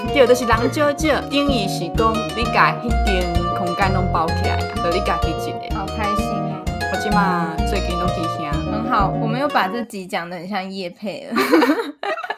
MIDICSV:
0, 0, Header, 1, 4, 480
1, 0, Start_track
1, 0, Key_signature, -6, "minor"
1, 0, Tempo, 314136
1, 81, Time_signature, 6, 3, 24, 8
1, 15031, End_track
2, 0, Start_track
2, 0, Title_t, "Mandolin"
2, 0, Program_c, 0, 25
2, 123, Note_on_c, 0, 70, 71
2, 335, Note_off_c, 0, 70, 0
2, 404, Note_on_c, 0, 75, 83
2, 588, Note_off_c, 0, 75, 0
2, 645, Note_on_c, 0, 74, 80
2, 827, Note_off_c, 0, 74, 0
2, 874, Note_on_c, 0, 77, 80
2, 1511, Note_off_c, 0, 77, 0
2, 1601, Note_on_c, 0, 75, 65
2, 1676, Note_off_c, 0, 75, 0
2, 1730, Note_on_c, 0, 75, 42
2, 1800, Note_off_c, 0, 75, 0
2, 1861, Note_on_c, 0, 75, 56
2, 1920, Note_off_c, 0, 75, 0
2, 1997, Note_on_c, 0, 75, 57
2, 2044, Note_off_c, 0, 75, 0
2, 2095, Note_on_c, 0, 75, 63
2, 2149, Note_off_c, 0, 75, 0
2, 2229, Note_on_c, 0, 75, 52
2, 2273, Note_off_c, 0, 75, 0
2, 2315, Note_on_c, 0, 75, 60
2, 2377, Note_off_c, 0, 75, 0
2, 3023, Note_on_c, 0, 70, 89
2, 3257, Note_off_c, 0, 70, 0
2, 3276, Note_on_c, 0, 75, 94
2, 3493, Note_off_c, 0, 75, 0
2, 3502, Note_on_c, 0, 74, 96
2, 3702, Note_off_c, 0, 74, 0
2, 3743, Note_on_c, 0, 75, 88
2, 4390, Note_off_c, 0, 75, 0
2, 4438, Note_on_c, 0, 77, 88
2, 4681, Note_off_c, 0, 77, 0
2, 4687, Note_on_c, 0, 78, 111
2, 4898, Note_off_c, 0, 78, 0
2, 4904, Note_on_c, 0, 77, 100
2, 5115, Note_on_c, 0, 74, 98
2, 5118, Note_off_c, 0, 77, 0
2, 5568, Note_off_c, 0, 74, 0
2, 5603, Note_on_c, 0, 74, 91
2, 5822, Note_off_c, 0, 74, 0
2, 5831, Note_on_c, 0, 77, 107
2, 6535, Note_off_c, 0, 77, 0
2, 6542, Note_on_c, 0, 80, 95
2, 6777, Note_off_c, 0, 80, 0
2, 6785, Note_on_c, 0, 78, 98
2, 7009, Note_off_c, 0, 78, 0
2, 7035, Note_on_c, 0, 77, 99
2, 7274, Note_off_c, 0, 77, 0
2, 7280, Note_on_c, 0, 74, 88
2, 7504, Note_off_c, 0, 74, 0
2, 7511, Note_on_c, 0, 75, 101
2, 7719, Note_off_c, 0, 75, 0
2, 7725, Note_on_c, 0, 74, 94
2, 7972, Note_off_c, 0, 74, 0
2, 7978, Note_on_c, 0, 70, 86
2, 8491, Note_off_c, 0, 70, 0
2, 8718, Note_on_c, 0, 70, 77
2, 8948, Note_off_c, 0, 70, 0
2, 8979, Note_on_c, 0, 75, 91
2, 9214, Note_off_c, 0, 75, 0
2, 9223, Note_on_c, 0, 74, 84
2, 9431, Note_off_c, 0, 74, 0
2, 9454, Note_on_c, 0, 75, 90
2, 10116, Note_off_c, 0, 75, 0
2, 10188, Note_on_c, 0, 77, 93
2, 10393, Note_off_c, 0, 77, 0
2, 10400, Note_on_c, 0, 80, 103
2, 10599, Note_off_c, 0, 80, 0
2, 10605, Note_on_c, 0, 78, 98
2, 10839, Note_off_c, 0, 78, 0
2, 10875, Note_on_c, 0, 80, 106
2, 11543, Note_off_c, 0, 80, 0
2, 11585, Note_on_c, 0, 70, 81
2, 11821, Note_off_c, 0, 70, 0
2, 11848, Note_on_c, 0, 75, 94
2, 12067, Note_off_c, 0, 75, 0
2, 12073, Note_on_c, 0, 74, 100
2, 12292, Note_off_c, 0, 74, 0
2, 12344, Note_on_c, 0, 75, 88
2, 12559, Note_off_c, 0, 75, 0
2, 12580, Note_on_c, 0, 74, 82
2, 13031, Note_off_c, 0, 74, 0
2, 13037, Note_on_c, 0, 75, 77
2, 13945, Note_off_c, 0, 75, 0
2, 14511, Note_on_c, 0, 73, 77
2, 15031, Note_off_c, 0, 73, 0
2, 15031, End_track
3, 0, Start_track
3, 0, Title_t, "Nylon-string guitar"
3, 0, Program_c, 1, 24
3, 66, Note_on_c, 1, 58, 78
3, 298, Note_on_c, 1, 65, 42
3, 303, Note_on_c, 1, 70, 46
3, 311, Note_on_c, 1, 74, 52
3, 518, Note_off_c, 1, 65, 0
3, 518, Note_off_c, 1, 70, 0
3, 523, Note_off_c, 1, 74, 0
3, 533, Note_on_c, 1, 65, 45
3, 540, Note_on_c, 1, 70, 44
3, 543, Note_off_c, 1, 58, 0
3, 553, Note_on_c, 1, 74, 54
3, 775, Note_on_c, 1, 53, 73
3, 937, Note_off_c, 1, 65, 0
3, 937, Note_off_c, 1, 70, 0
3, 940, Note_off_c, 1, 74, 0
3, 1030, Note_on_c, 1, 65, 53
3, 1047, Note_on_c, 1, 70, 47
3, 1049, Note_on_c, 1, 74, 58
3, 1259, Note_off_c, 1, 53, 0
3, 1269, Note_off_c, 1, 74, 0
3, 1279, Note_off_c, 1, 65, 0
3, 1280, Note_off_c, 1, 70, 0
3, 1288, Note_on_c, 1, 74, 46
3, 1296, Note_on_c, 1, 65, 44
3, 1301, Note_on_c, 1, 70, 35
3, 1476, Note_off_c, 1, 74, 0
3, 1481, Note_off_c, 1, 65, 0
3, 1482, Note_off_c, 1, 70, 0
3, 1493, Note_on_c, 1, 51, 64
3, 1725, Note_on_c, 1, 61, 45
3, 1728, Note_on_c, 1, 63, 38
3, 1741, Note_on_c, 1, 66, 55
3, 1979, Note_off_c, 1, 51, 0
3, 1980, Note_off_c, 1, 63, 0
3, 1991, Note_off_c, 1, 61, 0
3, 1999, Note_on_c, 1, 63, 44
3, 2003, Note_off_c, 1, 66, 0
3, 2010, Note_on_c, 1, 61, 43
3, 2021, Note_on_c, 1, 66, 53
3, 2251, Note_on_c, 1, 58, 64
3, 2394, Note_off_c, 1, 63, 0
3, 2400, Note_off_c, 1, 61, 0
3, 2407, Note_off_c, 1, 66, 0
3, 2488, Note_on_c, 1, 61, 43
3, 2495, Note_on_c, 1, 66, 56
3, 2500, Note_on_c, 1, 63, 45
3, 2723, Note_off_c, 1, 58, 0
3, 2733, Note_off_c, 1, 63, 0
3, 2742, Note_off_c, 1, 66, 0
3, 2744, Note_off_c, 1, 61, 0
3, 2751, Note_on_c, 1, 63, 35
3, 2760, Note_on_c, 1, 61, 36
3, 2763, Note_on_c, 1, 66, 42
3, 2935, Note_off_c, 1, 63, 0
3, 2940, Note_off_c, 1, 66, 0
3, 2941, Note_off_c, 1, 61, 0
3, 2985, Note_on_c, 1, 51, 81
3, 3258, Note_on_c, 1, 63, 55
3, 3267, Note_on_c, 1, 65, 49
3, 3278, Note_on_c, 1, 66, 52
3, 3453, Note_off_c, 1, 51, 0
3, 3467, Note_off_c, 1, 63, 0
3, 3473, Note_off_c, 1, 65, 0
3, 3473, Note_off_c, 1, 66, 0
3, 3482, Note_on_c, 1, 63, 53
3, 3493, Note_on_c, 1, 66, 61
3, 3498, Note_on_c, 1, 65, 46
3, 3726, Note_on_c, 1, 58, 78
3, 3864, Note_off_c, 1, 63, 0
3, 3867, Note_off_c, 1, 65, 0
3, 3868, Note_off_c, 1, 66, 0
3, 3969, Note_on_c, 1, 65, 46
3, 3972, Note_on_c, 1, 63, 57
3, 3976, Note_on_c, 1, 66, 66
3, 4180, Note_off_c, 1, 63, 0
3, 4182, Note_off_c, 1, 58, 0
3, 4189, Note_off_c, 1, 65, 0
3, 4198, Note_on_c, 1, 63, 46
3, 4199, Note_off_c, 1, 66, 0
3, 4207, Note_on_c, 1, 65, 41
3, 4218, Note_on_c, 1, 66, 46
3, 4379, Note_off_c, 1, 63, 0
3, 4384, Note_off_c, 1, 65, 0
3, 4390, Note_off_c, 1, 66, 0
3, 4403, Note_on_c, 1, 58, 79
3, 4658, Note_on_c, 1, 65, 53
3, 4672, Note_on_c, 1, 70, 47
3, 4678, Note_on_c, 1, 74, 52
3, 4869, Note_off_c, 1, 70, 0
3, 4873, Note_off_c, 1, 65, 0
3, 4877, Note_off_c, 1, 58, 0
3, 4889, Note_on_c, 1, 70, 47
3, 4891, Note_on_c, 1, 65, 62
3, 4893, Note_off_c, 1, 74, 0
3, 4912, Note_on_c, 1, 74, 64
3, 5152, Note_on_c, 1, 53, 77
3, 5276, Note_off_c, 1, 70, 0
3, 5278, Note_off_c, 1, 65, 0
3, 5291, Note_off_c, 1, 74, 0
3, 5360, Note_on_c, 1, 65, 62
3, 5368, Note_on_c, 1, 70, 61
3, 5378, Note_on_c, 1, 74, 72
3, 5591, Note_off_c, 1, 70, 0
3, 5601, Note_off_c, 1, 65, 0
3, 5605, Note_off_c, 1, 74, 0
3, 5607, Note_off_c, 1, 53, 0
3, 5609, Note_on_c, 1, 70, 44
3, 5617, Note_on_c, 1, 65, 50
3, 5627, Note_on_c, 1, 74, 51
3, 5796, Note_off_c, 1, 70, 0
3, 5802, Note_off_c, 1, 65, 0
3, 5804, Note_off_c, 1, 74, 0
3, 5841, Note_on_c, 1, 53, 83
3, 6077, Note_on_c, 1, 65, 56
3, 6083, Note_on_c, 1, 68, 47
3, 6085, Note_on_c, 1, 71, 56
3, 6305, Note_off_c, 1, 65, 0
3, 6306, Note_off_c, 1, 53, 0
3, 6315, Note_off_c, 1, 68, 0
3, 6323, Note_on_c, 1, 65, 53
3, 6334, Note_on_c, 1, 68, 52
3, 6338, Note_off_c, 1, 71, 0
3, 6356, Note_on_c, 1, 71, 66
3, 6526, Note_on_c, 1, 53, 69
3, 6706, Note_off_c, 1, 65, 0
3, 6712, Note_off_c, 1, 68, 0
3, 6725, Note_off_c, 1, 71, 0
3, 6769, Note_on_c, 1, 65, 63
3, 6782, Note_on_c, 1, 68, 57
3, 6789, Note_on_c, 1, 71, 70
3, 6988, Note_off_c, 1, 65, 0
3, 7001, Note_off_c, 1, 68, 0
3, 7004, Note_off_c, 1, 53, 0
3, 7006, Note_on_c, 1, 65, 41
3, 7013, Note_off_c, 1, 71, 0
3, 7019, Note_on_c, 1, 68, 42
3, 7031, Note_on_c, 1, 71, 46
3, 7203, Note_off_c, 1, 65, 0
3, 7211, Note_off_c, 1, 68, 0
3, 7218, Note_off_c, 1, 71, 0
3, 7263, Note_on_c, 1, 58, 79
3, 7523, Note_on_c, 1, 70, 44
3, 7533, Note_on_c, 1, 65, 44
3, 7543, Note_on_c, 1, 74, 58
3, 7734, Note_off_c, 1, 58, 0
3, 7736, Note_off_c, 1, 70, 0
3, 7744, Note_off_c, 1, 65, 0
3, 7749, Note_off_c, 1, 74, 0
3, 7754, Note_on_c, 1, 70, 50
3, 7761, Note_on_c, 1, 65, 56
3, 7771, Note_on_c, 1, 74, 51
3, 7986, Note_on_c, 1, 53, 74
3, 8143, Note_off_c, 1, 70, 0
3, 8148, Note_off_c, 1, 65, 0
3, 8151, Note_off_c, 1, 74, 0
3, 8200, Note_on_c, 1, 65, 53
3, 8208, Note_on_c, 1, 74, 62
3, 8215, Note_on_c, 1, 70, 50
3, 8451, Note_off_c, 1, 65, 0
3, 8454, Note_off_c, 1, 70, 0
3, 8460, Note_off_c, 1, 53, 0
3, 8468, Note_on_c, 1, 65, 41
3, 8469, Note_off_c, 1, 74, 0
3, 8475, Note_on_c, 1, 70, 36
3, 8487, Note_on_c, 1, 74, 41
3, 8661, Note_off_c, 1, 65, 0
3, 8662, Note_off_c, 1, 70, 0
3, 8672, Note_off_c, 1, 74, 0
3, 8704, Note_on_c, 1, 51, 83
3, 8934, Note_on_c, 1, 63, 45
3, 8942, Note_on_c, 1, 70, 53
3, 8950, Note_on_c, 1, 66, 44
3, 9140, Note_off_c, 1, 63, 0
3, 9158, Note_on_c, 1, 63, 50
3, 9165, Note_off_c, 1, 66, 0
3, 9165, Note_off_c, 1, 70, 0
3, 9180, Note_off_c, 1, 51, 0
3, 9182, Note_on_c, 1, 66, 46
3, 9185, Note_on_c, 1, 70, 55
3, 9428, Note_on_c, 1, 58, 85
3, 9564, Note_off_c, 1, 63, 0
3, 9579, Note_off_c, 1, 66, 0
3, 9579, Note_off_c, 1, 70, 0
3, 9700, Note_on_c, 1, 63, 64
3, 9709, Note_on_c, 1, 66, 46
3, 9714, Note_on_c, 1, 70, 64
3, 9903, Note_off_c, 1, 58, 0
3, 9921, Note_off_c, 1, 66, 0
3, 9922, Note_off_c, 1, 63, 0
3, 9934, Note_off_c, 1, 70, 0
3, 9939, Note_on_c, 1, 63, 49
3, 9942, Note_on_c, 1, 66, 35
3, 9952, Note_on_c, 1, 70, 48
3, 10120, Note_off_c, 1, 63, 0
3, 10120, Note_off_c, 1, 66, 0
3, 10127, Note_off_c, 1, 70, 0
3, 10181, Note_on_c, 1, 53, 81
3, 10392, Note_on_c, 1, 68, 44
3, 10402, Note_on_c, 1, 65, 50
3, 10405, Note_on_c, 1, 71, 57
3, 10609, Note_off_c, 1, 65, 0
3, 10619, Note_off_c, 1, 71, 0
3, 10624, Note_off_c, 1, 68, 0
3, 10627, Note_on_c, 1, 65, 58
3, 10638, Note_off_c, 1, 53, 0
3, 10641, Note_on_c, 1, 68, 49
3, 10641, Note_on_c, 1, 71, 59
3, 10874, Note_on_c, 1, 53, 73
3, 11019, Note_off_c, 1, 65, 0
3, 11025, Note_off_c, 1, 71, 0
3, 11028, Note_off_c, 1, 68, 0
3, 11099, Note_on_c, 1, 65, 59
3, 11108, Note_on_c, 1, 71, 57
3, 11125, Note_on_c, 1, 68, 56
3, 11317, Note_off_c, 1, 68, 0
3, 11322, Note_off_c, 1, 65, 0
3, 11322, Note_off_c, 1, 71, 0
3, 11337, Note_on_c, 1, 68, 44
3, 11338, Note_on_c, 1, 65, 44
3, 11344, Note_off_c, 1, 53, 0
3, 11346, Note_on_c, 1, 71, 49
3, 11532, Note_off_c, 1, 68, 0
3, 11535, Note_off_c, 1, 65, 0
3, 11535, Note_off_c, 1, 71, 0
3, 11567, Note_on_c, 1, 58, 89
3, 11798, Note_on_c, 1, 65, 55
3, 11817, Note_on_c, 1, 70, 44
3, 11822, Note_on_c, 1, 74, 58
3, 12027, Note_off_c, 1, 65, 0
3, 12029, Note_off_c, 1, 70, 0
3, 12034, Note_off_c, 1, 74, 0
3, 12044, Note_on_c, 1, 65, 55
3, 12049, Note_off_c, 1, 58, 0
3, 12051, Note_on_c, 1, 70, 49
3, 12053, Note_on_c, 1, 74, 71
3, 12242, Note_on_c, 1, 53, 81
3, 12443, Note_off_c, 1, 65, 0
3, 12444, Note_off_c, 1, 70, 0
3, 12448, Note_off_c, 1, 74, 0
3, 12508, Note_on_c, 1, 65, 58
3, 12516, Note_on_c, 1, 70, 60
3, 12517, Note_on_c, 1, 74, 64
3, 12730, Note_off_c, 1, 65, 0
3, 12742, Note_off_c, 1, 53, 0
3, 12743, Note_off_c, 1, 74, 0
3, 12746, Note_off_c, 1, 70, 0
3, 12748, Note_on_c, 1, 65, 47
3, 12763, Note_on_c, 1, 70, 36
3, 12767, Note_on_c, 1, 74, 43
3, 12952, Note_off_c, 1, 65, 0
3, 12960, Note_off_c, 1, 74, 0
3, 12962, Note_off_c, 1, 70, 0
3, 13017, Note_on_c, 1, 51, 80
3, 13233, Note_on_c, 1, 61, 51
3, 13233, Note_on_c, 1, 63, 44
3, 13247, Note_on_c, 1, 66, 55
3, 13479, Note_off_c, 1, 61, 0
3, 13487, Note_off_c, 1, 63, 0
3, 13490, Note_off_c, 1, 51, 0
3, 13493, Note_off_c, 1, 66, 0
3, 13497, Note_on_c, 1, 61, 56
3, 13504, Note_on_c, 1, 63, 49
3, 13513, Note_on_c, 1, 66, 62
3, 13705, Note_on_c, 1, 58, 67
3, 13895, Note_off_c, 1, 61, 0
3, 13900, Note_off_c, 1, 63, 0
3, 13903, Note_off_c, 1, 66, 0
3, 13947, Note_on_c, 1, 61, 53
3, 13960, Note_on_c, 1, 63, 51
3, 13974, Note_on_c, 1, 66, 60
3, 14173, Note_off_c, 1, 61, 0
3, 14185, Note_off_c, 1, 63, 0
3, 14191, Note_on_c, 1, 61, 42
3, 14201, Note_off_c, 1, 66, 0
3, 14202, Note_off_c, 1, 58, 0
3, 14204, Note_on_c, 1, 63, 40
3, 14219, Note_on_c, 1, 66, 41
3, 14400, Note_off_c, 1, 61, 0
3, 14408, Note_off_c, 1, 63, 0
3, 14417, Note_off_c, 1, 66, 0
3, 14427, Note_on_c, 1, 54, 73
3, 14694, Note_on_c, 1, 61, 44
3, 14702, Note_on_c, 1, 70, 45
3, 14703, Note_on_c, 1, 66, 44
3, 14919, Note_off_c, 1, 61, 0
3, 14925, Note_off_c, 1, 54, 0
3, 14929, Note_off_c, 1, 66, 0
3, 14938, Note_on_c, 1, 61, 48
3, 14945, Note_off_c, 1, 70, 0
3, 14948, Note_on_c, 1, 66, 41
3, 14963, Note_on_c, 1, 70, 49
3, 15031, Note_off_c, 1, 61, 0
3, 15031, Note_off_c, 1, 66, 0
3, 15031, Note_off_c, 1, 70, 0
3, 15031, End_track
4, 0, Start_track
4, 0, Title_t, "Upright bass"
4, 0, Program_c, 2, 32
4, 84, Note_on_c, 2, 34, 84
4, 551, Note_off_c, 2, 34, 0
4, 794, Note_on_c, 2, 46, 92
4, 1265, Note_off_c, 2, 46, 0
4, 1527, Note_on_c, 2, 39, 81
4, 1996, Note_off_c, 2, 39, 0
4, 2266, Note_on_c, 2, 51, 83
4, 2732, Note_off_c, 2, 51, 0
4, 2971, Note_on_c, 2, 39, 98
4, 3442, Note_off_c, 2, 39, 0
4, 3692, Note_on_c, 2, 51, 76
4, 4160, Note_off_c, 2, 51, 0
4, 4409, Note_on_c, 2, 34, 101
4, 4876, Note_off_c, 2, 34, 0
4, 5126, Note_on_c, 2, 46, 91
4, 5590, Note_off_c, 2, 46, 0
4, 5822, Note_on_c, 2, 29, 94
4, 6291, Note_off_c, 2, 29, 0
4, 6544, Note_on_c, 2, 41, 92
4, 7010, Note_off_c, 2, 41, 0
4, 7264, Note_on_c, 2, 34, 88
4, 7733, Note_off_c, 2, 34, 0
4, 7988, Note_on_c, 2, 46, 82
4, 8459, Note_off_c, 2, 46, 0
4, 8711, Note_on_c, 2, 39, 91
4, 9181, Note_off_c, 2, 39, 0
4, 9442, Note_on_c, 2, 51, 84
4, 9908, Note_off_c, 2, 51, 0
4, 10182, Note_on_c, 2, 41, 94
4, 10640, Note_off_c, 2, 41, 0
4, 10861, Note_on_c, 2, 53, 95
4, 11333, Note_off_c, 2, 53, 0
4, 11585, Note_on_c, 2, 34, 99
4, 12054, Note_off_c, 2, 34, 0
4, 12305, Note_on_c, 2, 46, 93
4, 12771, Note_off_c, 2, 46, 0
4, 13015, Note_on_c, 2, 39, 92
4, 13487, Note_off_c, 2, 39, 0
4, 13748, Note_on_c, 2, 51, 87
4, 14222, Note_off_c, 2, 51, 0
4, 15031, End_track
0, 0, End_of_file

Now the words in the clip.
对，就是人少少。等于是讲，你家迄间空间拢包起来啊，就你家己一个。好开心哦！我今嘛最。很好，我们又把这集讲的很像夜配了。